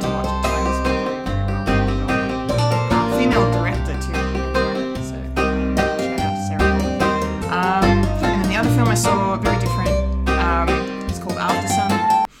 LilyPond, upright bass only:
\new Staff \with { instrumentName = "Upright bass" } { \clef bass \time 3/4 \key c \dorian \tempo 4 = 147 c,2. | g,,4 g,,4 a,,4 | bes,,4 a,,4 bes,,4 | c,2. |
c,2. | g,4 d,4 ees,4 | f,4 g,,4 a,,4 | bes,,4 a,,4 bes,,4 |
c,2. | f,2. | }